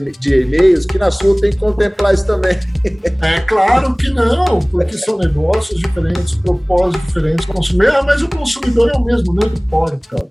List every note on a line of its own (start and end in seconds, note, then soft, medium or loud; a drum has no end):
0.14 shaker medium
0.28 0.67 G1 loud
0.28 kick loud
0.28 shaker medium
0.58 finger snap medium
0.58 cross-stick loud
0.58 shaker soft
0.76 0.87 A#1 medium
0.76 shaker medium
0.89 1.15 C2 loud
0.89 finger snap medium
0.89 kick medium
0.89 cross-stick medium
0.89 shaker medium
1.20 1.84 A#1 loud
1.20 finger snap medium
1.20 cross-stick medium
1.20 open hi-hat medium
1.20 shaker medium
1.37 shaker medium
1.52 kick loud
1.52 shaker medium
1.83 shaker soft
1.99 2.46 C2 medium
1.99 finger snap medium
1.99 cross-stick loud
1.99 shaker medium
2.14 kick medium
2.14 shaker medium
2.44 2.94 A#1 medium
2.44 finger snap medium
2.44 cross-stick medium
2.44 shaker medium
2.61 shaker medium
2.75 kick loud
2.75 shaker medium
3.06 3.31 C2 loud
3.06 shaker soft
3.23 shaker medium
3.37 finger snap medium
3.37 kick medium
3.37 cross-stick medium
3.37 shaker medium
3.68 3.93 C2 medium
3.68 finger snap medium
3.68 cross-stick medium
3.68 open hi-hat medium
3.68 shaker medium
3.85 shaker medium
3.99 4.88 D2 loud
3.99 kick loud
3.99 shaker medium
4.30 shaker medium
4.47 finger snap medium
4.47 cross-stick loud
4.47 shaker medium
4.61 kick medium
4.61 shaker medium
4.92 open hi-hat medium
4.92 shaker soft
5.09 shaker medium
5.22 5.61 D2 medium
5.22 kick loud
5.22 shaker medium
5.53 finger snap medium
5.53 cross-stick loud
5.53 shaker soft
5.70 5.82 A#1 medium
5.70 shaker medium
5.84 6.10 C2 loud
5.84 finger snap medium
5.84 kick medium
5.84 cross-stick medium
5.84 shaker medium
6.01 mid tom medium
6.15 6.40 D2 medium
6.15 finger snap medium
6.15 cross-stick medium
6.15 mid tom medium
6.15 open hi-hat medium
6.15 shaker medium
6.32 mid tom loud
6.32 shaker medium
6.46 6.85 G1 loud
6.46 kick loud
6.46 shaker medium
6.78 shaker soft
6.94 7.31 F1 medium
6.94 finger snap medium
6.94 cross-stick loud
6.94 shaker medium
7.08 kick medium
7.08 shaker medium
7.38 7.89 G1 medium
7.38 finger snap medium
7.38 cross-stick medium
7.38 shaker medium
7.56 shaker medium
7.70 kick loud
7.70 shaker medium
8.01 8.26 A#1 medium
8.01 shaker medium
8.18 shaker medium
8.32 finger snap medium
8.32 kick medium
8.32 cross-stick medium
8.32 shaker medium
8.63 8.88 B1 medium
8.63 finger snap medium
8.63 cross-stick medium
8.63 open hi-hat medium
8.63 shaker medium
8.80 shaker medium
8.94 9.83 C2 loud
8.94 kick loud
8.94 shaker medium
9.25 shaker medium
9.41 finger snap medium
9.41 cross-stick loud
9.41 shaker medium
9.56 kick medium
9.56 shaker medium
9.87 shaker medium
10.03 shaker medium
10.17 10.21 G1 loud
10.17 kick loud
10.17 shaker medium